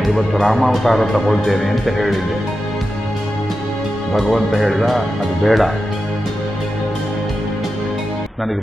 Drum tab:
HH |xxxxxxxx|xxxxxxxx|xxxxxxxx|
SD |--o---o-|--o---o-|--o---o-|
BD |o----o--|o---o---|o----o--|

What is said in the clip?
ಇವತ್ತು ರಾಮಾವತಾರ ತಗೊಳ್ತೇನೆ ಅಂತ ಹೇಳಿದ್ದೆ. ಭಗವಂತ ಹೇಳಿದ, ಅದು ಬೇಡ. ನನಗೆ